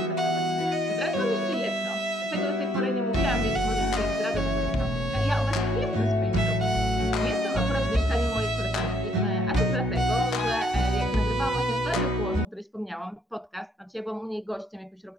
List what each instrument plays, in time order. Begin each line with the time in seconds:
Already playing: steel-string acoustic guitar E3 G3 B3 E4 F#4
0.17 violin F#5
0.58 steel-string acoustic guitar B3 E4 F#4
0.72 violin D#5
1.13 steel-string acoustic guitar G3 B3 E4 F#4, violin C#5
1.52 violin E5
2.33 steel-string acoustic guitar G3 B3 E4 F#4
2.74 steel-string acoustic guitar G3 B3 E4 F#4
3.14 upright bass F#1, steel-string acoustic guitar F#2 C#3 E3 A3 C#4 F#4, violin E5, kick
3.54 upright bass F#1, violin F#5
3.78 steel-string acoustic guitar E3 A3 C#4 F#4
3.94 violin D#5, clap
4.33 upright bass F#1, steel-string acoustic guitar E3 A3 C#4 F#4, violin C#5
4.73 upright bass E1, violin C#5, kick
5.15 upright bass G#1
5.54 steel-string acoustic guitar E3 A3 C#4 F#4, clap
5.93 upright bass G#1, steel-string acoustic guitar E3 A3 C#4 F#4
6.33 upright bass A1, steel-string acoustic guitar A2 E3 F#3 A3 C#4 F#4, violin E5, kick
6.61 violin F#5
6.75 upright bass A1
6.97 steel-string acoustic guitar F#3 A3 C#4 F#4
7.14 violin D#5, clap
7.54 upright bass A1, steel-string acoustic guitar F#3 A3 C#4 F#4, violin C#5
7.94 upright bass C#2, violin E5, kick
8.34 upright bass A1
8.75 steel-string acoustic guitar F#3 A3 C#4 F#4, clap
9.13 upright bass A1, steel-string acoustic guitar F#3 A3 C#4 F#4
9.54 upright bass B1, steel-string acoustic guitar B2 F#3 B3 D#4 F#4, violin D#5, kick
9.95 upright bass B1, violin F#5
10.18 steel-string acoustic guitar B3 D#4 F#4
10.33 clap
10.38 violin G#5
10.61 violin F#5
10.74 upright bass B1, steel-string acoustic guitar F#3 B3 D#4 F#4
11.02 violin B4
11.13 upright bass A1, kick
11.53 upright bass B1
11.94 steel-string acoustic guitar F#3 B3 D#4 F#4, clap
12.34 upright bass D#2, steel-string acoustic guitar F#3 B3 D#4 F#4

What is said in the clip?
pracować. Zdradzę Wam jeszcze jedno. Tego do tej pory nie mówiłam, więc może tutaj zdradzę taką ciekawostkę. Ja obecnie nie jestem w swoim domu. Jestem akurat w mieszkaniu mojej koleżanki, e, a to dlatego, że e, jak nagrywałam właśnie z Klaudią Położną, o której wspomniałam, podcast, znaczy ja byłam u niej gościem jakoś rok